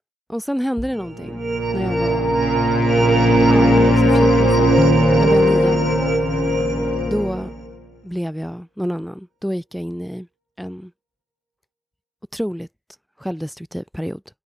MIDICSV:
0, 0, Header, 1, 6, 480
1, 0, Start_track
1, 0, Key_signature, -5, "minor"
1, 0, Tempo, 500000
1, 12387, End_track
2, 0, Start_track
2, 0, Title_t, "Ambient pad"
2, 0, Program_c, 0, 92
2, 726, Note_on_c, 0, 61, 80
2, 2334, Note_on_c, 0, 72, 73
2, 2523, Note_on_c, 0, 70, 68
2, 8412, Note_off_c, 0, 61, 0
2, 8424, Note_off_c, 0, 72, 0
2, 8429, Note_off_c, 0, 70, 0
2, 12387, End_track
3, 0, Start_track
3, 0, Title_t, "Synth texture"
3, 0, Program_c, 1, 99
3, 746, Note_on_c, 1, 70, 69
3, 8441, Note_off_c, 1, 70, 0
3, 12387, End_track
4, 0, Start_track
4, 0, Title_t, "Kettle gongs"
4, 0, Program_c, 2, 14
4, 4587, Note_on_c, 2, 51, 61
4, 5064, Note_on_c, 2, 70, 47
4, 10342, Note_off_c, 2, 51, 0
4, 10821, Note_off_c, 2, 70, 0
4, 12387, End_track
5, 0, Start_track
5, 0, Title_t, "Synth drone"
5, 0, Program_c, 3, 95
5, 731, Note_on_c, 3, 46, 60
5, 736, Note_on_c, 3, 34, 62
5, 8511, Note_off_c, 3, 46, 0
5, 8513, Note_off_c, 3, 34, 0
5, 12387, End_track
6, 0, Start_track
6, 0, Title_t, "Taiko and cinematic ensemble drums"
6, 741, Note_on_c, 9, 41, 60
6, 837, Note_off_c, 9, 41, 0
6, 12387, End_track
0, 0, End_of_file